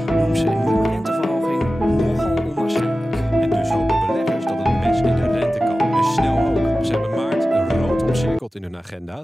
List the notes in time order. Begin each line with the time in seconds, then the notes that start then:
0.08 A1 E3 G3 C4 E4 E5, high bongo
0.28 G3 C4 E4
0.38 A1
0.47 E3 G3 C4 E4 G4 G5, high bongo
0.66 G3 A3 C4 E4 A4 A5
0.76 A1
0.85 muted steel-string acoustic guitar stroke, high bongo
1.04 G3 C4 E4 E5 E6
1.23 E3 G3 C4 E4, high bongo, low bongo
1.43 B4 B5
1.60 E1 B2 D3 G#3 B3 E4, high bongo
1.80 G#3 B3 E4 G#4 G#5
1.89 E1
1.98 B2 D3 G#3 B3 E4, high bongo
2.18 G#3 B3 E4 E5 E6, high bongo
2.28 E1
2.37 muted steel-string acoustic guitar stroke, high bongo
2.56 G#3 B3 E4 G#4 G#5, high bongo
2.75 B2 D3 G#3 B3 E4 E5 E6, high bongo, low bongo
2.95 high bongo
3.13 A1 E3 G3 C4 E4, high bongo
3.32 G3 C4 E4 E5, high bongo
3.42 A1
3.52 E3 G3 C4 E4 F5, high bongo
3.70 G3 C4 E4 G#5
3.80 A1
3.89 A5, muted steel-string acoustic guitar stroke, high bongo
4.08 G3 C4 E4 C5, high bongo
4.27 E3 G3 C4 E4 E5, high bongo, low bongo
4.47 G5, high bongo
4.65 E1 B2 D3 G#3 B3 E4 G#5, high bongo
4.85 G#3 B3 E4 F5, high bongo
4.94 E1
5.04 B2 D3 G#3 B3 E4 E5, high bongo
5.23 G#3 B3 E4 D#5, high bongo
5.33 E1
5.42 D5, muted steel-string acoustic guitar stroke, high bongo
5.60 G#3 B3 E4 F5
5.79 B2 D3 G#3 B3 E4 G#5, high bongo, low bongo
5.93 B5
5.99 high bongo
6.06 A5
6.17 A1 E3 G3 C4 E4 G5, high bongo
6.37 G3 C4 E4 F5, high bongo
6.46 A1
6.56 E3 G3 C4 E4 D5, high bongo
6.75 G3 C4 E4 C#5
6.84 A1
6.94 C5, muted steel-string acoustic guitar stroke, high bongo
7.12 G3 C4 E4 C#5, high bongo
7.31 E3 G3 C4 E4 D5, high bongo, low bongo
7.51 E5, high bongo
7.69 E1 B2 D3 G#3 B3 E4 D5, high bongo
7.88 G#3 B3 E4 C5, high bongo
7.98 E1
8.07 B2 D3 G#3 B3 E4 B4, high bongo
8.26 G#3 B3 E4 A4, high bongo